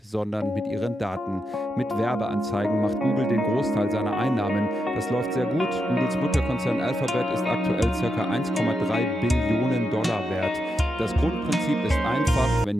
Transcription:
0.42 3.35 G#3 medium
0.42 1.16 C#4 medium
0.42 6.31 C#4 medium
0.42 3.35 F4 medium
0.42 6.31 A#4 medium
0.42 9.27 C#5 medium
1.17 1.53 F4 medium
1.54 1.90 C#4 medium
1.91 2.64 F4 medium
2.65 3.01 D#4 medium
3.01 3.38 C#4 medium
3.37 9.26 F#3 medium
3.37 12.22 D#4 medium
3.37 4.12 D#4 medium
4.13 4.49 F#4 medium
4.49 4.86 D#4 medium
4.87 5.60 F#4 medium
5.60 5.97 F4 medium
5.97 6.34 D#4 medium
6.34 9.27 C#4 medium
6.34 7.08 C#4 medium
6.34 9.27 G#4 medium
6.34 kick medium
6.34 closed hi-hat medium
7.08 7.46 F4 medium
7.08 closed hi-hat medium
7.46 7.83 D#4 medium
7.82 8.57 F4 medium
7.82 kick medium
7.82 closed hi-hat medium
8.56 8.93 D#4 medium
8.56 closed hi-hat medium
8.94 9.30 C#4 medium
9.30 12.24 F#3 medium
9.30 12.24 A#3 medium
9.30 10.05 D#4 medium
9.30 12.24 A#4 medium
9.30 12.24 C5 medium
9.30 kick medium
9.30 closed hi-hat medium
10.04 10.42 F#4 medium
10.04 snare loud
10.04 closed hi-hat medium
10.43 10.79 D#4 medium
10.79 11.53 F4 medium
10.79 kick medium
10.79 closed hi-hat medium
11.16 kick medium
11.52 11.90 D#4 medium
11.52 snare medium
11.52 closed hi-hat medium
11.90 12.27 C#4 medium
11.90 12.28 C5 medium
11.90 kick medium
12.27 12.64 A#1 medium
12.27 12.64 F4 medium
12.27 12.64 A#4 medium
12.27 kick loud
12.27 closed hi-hat medium
12.27 crash medium

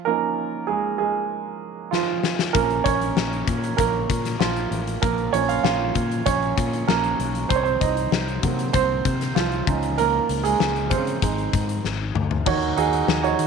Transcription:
0.00 0.06 F3 medium
0.00 1.91 F4 medium
0.05 0.47 F3 soft
0.05 0.65 A#3 medium
0.05 0.48 C#4 soft
0.05 0.48 D#4 soft
0.05 0.70 A#4 medium
0.67 0.76 G#3 medium
0.67 0.74 G#4 medium
0.98 1.89 G#3 medium
0.98 1.95 G#4 medium
1.91 2.51 F3 medium
1.91 2.56 F4 medium
1.91 snare soft
2.23 snare medium
2.39 snare medium
2.53 2.80 A#1 medium
2.53 2.95 F3 soft
2.53 2.84 A#3 medium
2.53 2.85 C#4 soft
2.53 2.83 A#4 medium
2.53 kick medium
2.53 closed hi-hat medium
2.70 closed hi-hat soft
2.84 3.11 A#1 medium
2.84 3.44 C#4 medium
2.84 3.43 C#5 medium
2.84 kick medium
2.84 closed hi-hat medium
3.01 closed hi-hat soft
3.16 3.42 A#1 medium
3.16 snare medium
3.33 closed hi-hat soft
3.47 3.73 A#2 medium
3.47 kick medium
3.47 closed hi-hat medium
3.64 closed hi-hat soft
3.77 4.04 A#1 medium
3.77 4.37 A#3 medium
3.77 4.36 A#4 medium
3.77 kick medium
3.77 closed hi-hat medium
4.09 4.35 A#2 medium
4.09 kick medium
4.09 closed hi-hat medium
4.25 snare soft
4.25 closed hi-hat soft
4.39 4.66 A#1 medium
4.39 4.99 F3 medium
4.39 5.04 F4 medium
4.39 snare medium
4.56 closed hi-hat soft
4.71 4.97 A1 medium
4.71 closed hi-hat medium
4.87 closed hi-hat soft
5.02 5.28 A#1 medium
5.02 5.32 A#3 medium
5.02 5.34 A#4 medium
5.02 kick medium
5.02 closed hi-hat medium
5.18 closed hi-hat soft
5.33 5.59 A#1 medium
5.33 6.86 F3 soft
5.33 6.87 A#3 soft
5.33 5.48 C#4 medium
5.33 5.49 C#5 medium
5.33 closed hi-hat medium
5.49 5.64 F4 medium
5.49 5.62 F5 medium
5.49 closed hi-hat soft
5.64 5.90 A#1 medium
5.64 6.23 F4 medium
5.64 6.28 F5 medium
5.64 snare medium
5.95 6.21 A#2 medium
5.95 kick medium
5.95 closed hi-hat medium
6.11 closed hi-hat soft
6.26 6.52 A#1 medium
6.26 6.85 C#4 medium
6.26 6.90 C#5 medium
6.26 kick medium
6.26 closed hi-hat medium
6.42 closed hi-hat soft
6.58 6.83 A#2 medium
6.58 kick medium
6.58 closed hi-hat medium
6.73 closed hi-hat soft
6.88 7.14 A#1 medium
6.88 7.16 F3 soft
6.88 7.47 A#3 medium
6.88 7.16 C#4 soft
6.88 7.52 A#4 medium
6.88 snare medium
7.04 closed hi-hat soft
7.19 7.45 B1 medium
7.19 closed hi-hat medium
7.35 closed hi-hat soft
7.49 7.76 C2 medium
7.49 7.57 C4 medium
7.49 7.57 C5 medium
7.49 kick medium
7.49 closed hi-hat medium
7.56 7.64 C#5 medium
7.63 7.81 C4 medium
7.63 7.81 C5 medium
7.63 closed hi-hat soft
7.81 8.07 C2 medium
7.81 8.40 D#4 medium
7.81 8.39 D#5 medium
7.81 kick medium
7.81 closed hi-hat medium
7.97 closed hi-hat soft
8.12 8.38 C2 medium
8.12 snare medium
8.28 closed hi-hat soft
8.43 8.69 C3 medium
8.43 9.32 F#3 soft
8.43 9.33 A#3 soft
8.43 8.74 C4 soft
8.43 kick medium
8.43 closed hi-hat medium
8.59 closed hi-hat soft
8.73 9.00 C2 medium
8.73 9.33 C4 medium
8.73 9.38 C5 medium
8.73 kick medium
8.73 closed hi-hat medium
9.05 9.31 C3 medium
9.05 kick medium
9.05 closed hi-hat medium
9.21 snare soft
9.21 closed hi-hat soft
9.35 9.62 C2 medium
9.35 9.65 F3 medium
9.35 9.94 F4 medium
9.35 snare medium
9.52 closed hi-hat soft
9.67 10.18 C#2 medium
9.67 10.56 F3 soft
9.67 10.56 C#4 soft
9.67 10.57 D#4 soft
9.67 kick medium
9.67 closed hi-hat medium
9.82 closed hi-hat soft
9.98 10.42 A#3 medium
9.98 10.46 A#4 medium
9.98 closed hi-hat medium
10.29 10.55 C#2 medium
10.29 closed hi-hat medium
10.44 10.88 G#3 medium
10.44 10.92 G#4 medium
10.44 closed hi-hat medium
10.60 10.93 C#2 medium
10.60 snare medium
10.76 closed hi-hat soft
10.90 11.17 C#3 medium
10.90 11.21 C4 medium
10.90 12.11 C5 medium
10.90 kick medium
10.90 closed hi-hat medium
11.07 closed hi-hat soft
11.22 11.48 G#1 medium
11.22 12.11 G#3 soft
11.22 12.11 C4 soft
11.22 12.12 D#4 soft
11.22 kick medium
11.22 closed hi-hat medium
11.38 closed hi-hat soft
11.53 11.79 G#2 medium
11.53 kick medium
11.53 closed hi-hat medium
11.69 closed hi-hat soft
11.84 12.10 G#1 medium
11.84 snare soft
12.15 12.40 D2 medium
12.15 mid tom medium
12.31 floor tom medium
12.46 12.72 D#2 medium
12.46 13.35 D#3 medium
12.46 12.71 D#4 medium
12.46 12.71 F#4 medium
12.46 12.72 C#5 medium
12.46 kick medium
12.46 crash medium
12.62 closed hi-hat soft
12.77 13.03 D#2 medium
12.77 13.15 D#4 medium
12.77 13.15 F#4 medium
12.77 13.15 G#4 medium
12.77 closed hi-hat medium
12.93 closed hi-hat soft
13.08 13.33 D#2 medium
13.08 snare medium
13.22 13.46 D#4 medium
13.22 13.46 F#4 medium
13.22 13.46 C#5 medium
13.22 closed hi-hat soft
13.39 13.46 D#3 medium
13.39 closed hi-hat medium

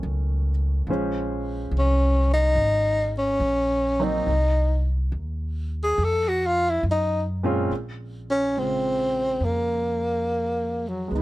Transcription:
0.00 0.86 C#2 medium
0.00 0.50 D#3 soft
0.00 0.50 F#3 soft
0.00 0.50 A3 soft
0.00 0.51 C#4 medium
0.87 1.70 A#1 medium
0.87 2.19 F3 medium
0.87 2.20 G#3 medium
0.87 2.20 C#4 medium
0.87 2.20 C5 medium
1.71 2.54 C2 medium
1.78 2.29 C#4 medium
2.33 3.13 D#4 loud
2.56 3.39 G#1 medium
3.18 4.05 C#4 medium
3.40 4.24 A#1 medium
4.00 4.25 F#3 medium
4.00 4.25 A#3 soft
4.00 4.25 C4 medium
4.00 4.26 D#4 medium
4.00 4.87 D#4 medium
4.27 5.10 C2 medium
5.12 5.95 D#2 medium
5.83 6.05 G#4 medium
5.98 6.81 F2 medium
6.04 6.30 A4 medium
6.28 6.48 F#4 medium
6.46 6.71 F4 medium
6.70 6.84 E4 medium
6.83 7.67 F#2 medium
6.91 7.24 D#4 medium
7.43 7.68 A#2 medium
7.43 7.68 G#3 medium
7.43 7.68 C4 medium
7.43 7.68 C#4 medium
7.43 7.69 F4 medium
7.70 9.37 A#1 medium
8.30 8.60 C#4 medium
8.57 11.12 C#3 soft
8.57 11.07 G#3 soft
8.57 11.12 C4 soft
8.57 9.46 C4 medium
8.57 11.12 F4 soft
9.40 11.07 F2 medium
9.44 10.89 A#3 medium
10.88 11.13 F#3 medium
11.08 11.22 C#2 medium
11.08 11.22 G#3 medium
11.08 11.22 B3 soft
11.15 11.22 E3 medium
11.15 11.22 D#4 soft
11.15 11.22 E4 medium

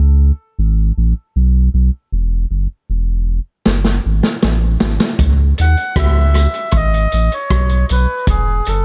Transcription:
0.00 0.32 C#2 loud
0.59 0.92 G#1 loud
0.98 1.14 A1 loud
1.36 1.69 B1 medium
1.74 1.90 B1 medium
2.12 2.46 E1 loud
2.51 2.67 F#1 medium
2.90 3.40 E1 loud
3.66 4.00 F#1 medium
3.66 snare medium
3.84 snare medium
4.06 4.22 G#1 medium
4.23 snare medium
4.43 4.77 A1 loud
4.43 snare medium
4.80 4.99 G#1 medium
4.80 snare medium
5.00 snare medium
5.19 5.54 C#2 loud
5.19 kick loud
5.19 closed hi-hat loud
5.58 5.76 D#2 medium
5.58 5.95 F#5 loud
5.58 closed hi-hat medium
5.58 tambourine medium
5.77 closed hi-hat medium
5.96 6.47 C#2 loud
5.96 6.77 E5 loud
5.96 kick loud
5.96 cross-stick loud
5.96 closed hi-hat loud
6.34 cross-stick medium
6.34 closed hi-hat medium
6.34 tambourine medium
6.54 closed hi-hat medium
6.71 7.07 G#1 loud
6.71 kick loud
6.71 closed hi-hat loud
6.71 high woodblock medium
6.76 7.34 D#5 loud
6.94 closed hi-hat medium
7.12 7.30 A1 loud
7.12 closed hi-hat medium
7.12 tambourine medium
7.32 7.86 C#5 loud
7.32 closed hi-hat medium
7.50 7.85 B1 medium
7.50 kick medium
7.50 cross-stick loud
7.50 closed hi-hat medium
7.69 closed hi-hat medium
7.89 8.07 B1 medium
7.89 8.26 B4 medium
7.89 closed hi-hat medium
7.89 tambourine medium
8.27 8.61 E1 loud
8.27 8.68 G#4 medium
8.27 kick loud
8.27 closed hi-hat medium
8.65 8.84 F#1 medium
8.65 8.84 A4 medium
8.65 closed hi-hat medium
8.65 tambourine medium

